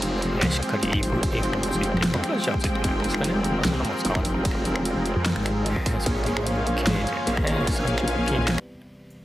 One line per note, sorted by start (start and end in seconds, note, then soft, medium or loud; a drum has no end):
0.00 0.41 F1 loud
0.00 6.02 F3 medium
0.00 7.24 G#3 medium
0.00 6.06 C4 medium
0.00 8.60 F4 medium
0.00 6.02 G4 medium
0.00 8.60 G#4 medium
0.00 0.84 A#4 medium
0.00 2.81 C5 medium
0.00 closed hi-hat medium
0.00 ride soft
0.22 closed hi-hat medium
0.42 0.61 C2 loud
0.42 snare loud
0.42 closed hi-hat medium
0.42 ride medium
0.50 6.06 G5 medium
0.63 closed hi-hat medium
0.83 1.42 F1 loud
0.83 closed hi-hat medium
0.83 ride soft
0.93 finger snap medium
0.93 kick loud
1.03 open hi-hat loud
1.23 kick loud
1.23 closed hi-hat medium
1.23 ride medium
1.43 1.72 F1 loud
1.43 closed hi-hat medium
1.53 finger snap medium
1.63 closed hi-hat medium
1.63 ride soft
1.74 1.92 F1 loud
1.83 closed hi-hat medium
1.94 2.12 F1 loud
2.04 snare loud
2.04 closed hi-hat medium
2.04 ride medium
2.14 2.22 F2 loud
2.14 finger snap medium
2.24 finger snap medium
2.24 closed hi-hat medium
2.44 closed hi-hat medium
2.44 ride soft
2.54 kick medium
2.64 kick loud
2.64 open hi-hat loud
2.84 3.63 F1 loud
2.84 6.03 A#4 medium
2.84 kick loud
2.84 closed hi-hat medium
2.84 ride medium
3.04 closed hi-hat medium
3.14 finger snap medium
3.24 closed hi-hat medium
3.24 ride soft
3.44 closed hi-hat medium
3.64 3.83 C2 loud
3.64 snare loud
3.64 closed hi-hat medium
3.64 ride medium
3.85 closed hi-hat medium
4.05 4.64 F1 medium
4.05 closed hi-hat medium
4.05 ride soft
4.15 finger snap medium
4.15 kick loud
4.25 open hi-hat medium
4.45 kick loud
4.45 closed hi-hat medium
4.45 ride medium
4.65 4.94 F1 loud
4.65 closed hi-hat medium
4.76 finger snap medium
4.85 closed hi-hat medium
4.85 ride soft
4.96 5.14 F1 loud
5.06 closed hi-hat medium
5.16 5.34 F2 loud
5.26 snare loud
5.26 closed hi-hat medium
5.26 ride medium
5.36 5.75 G#1 loud
5.36 finger snap medium
5.46 finger snap medium
5.46 closed hi-hat medium
5.66 closed hi-hat medium
5.66 ride soft
5.76 kick medium
5.86 kick loud
5.86 open hi-hat medium
6.06 6.85 A#1 loud
6.06 8.60 A#3 medium
6.06 8.60 C#4 medium
6.06 8.60 C5 medium
6.06 8.60 C#5 medium
6.06 kick loud
6.06 closed hi-hat medium
6.06 ride medium
6.26 8.60 A#4 medium
6.26 closed hi-hat medium
6.37 8.60 F5 medium
6.37 finger snap medium
6.47 closed hi-hat medium
6.47 ride soft
6.67 closed hi-hat medium
6.87 7.05 G#1 loud
6.87 8.60 G#5 medium
6.87 snare loud
6.87 closed hi-hat medium
6.87 ride medium
7.07 closed hi-hat medium
7.27 7.86 A#1 loud
7.27 closed hi-hat medium
7.27 ride soft
7.37 finger snap medium
7.37 kick loud
7.47 open hi-hat medium
7.67 kick loud
7.67 closed hi-hat medium
7.67 ride medium
7.87 8.16 A#1 loud
7.87 closed hi-hat soft
7.98 finger snap medium
8.08 closed hi-hat medium
8.08 ride soft
8.18 8.36 A#1 loud
8.28 closed hi-hat medium
8.38 8.56 A#1 loud
8.48 snare loud
8.48 closed hi-hat medium
8.48 ride medium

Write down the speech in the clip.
えー、しっかり EVF もついて、まあ、フラッシュはついてないですかね。まあそんなもん使わないんで、それで 4K でね 30p で、